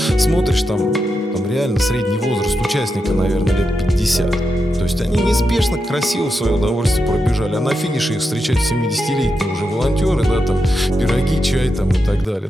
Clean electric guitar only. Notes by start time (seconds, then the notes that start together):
0.11 F#4
1.80 B4
2.22 G#4
3.48 F4
5.17 A#4
5.60 G#4
6.86 F#4
8.56 A#4
8.98 G#4
10.24 F#4
11.94 G#4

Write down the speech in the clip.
смотришь, там, там реально средний возраст участника, наверное, лет 50. То есть они неспешно, красиво в свое удовольствие пробежали. А на финише их встречают 70-летние уже волонтеры, да, там, пироги, чай там и так далее.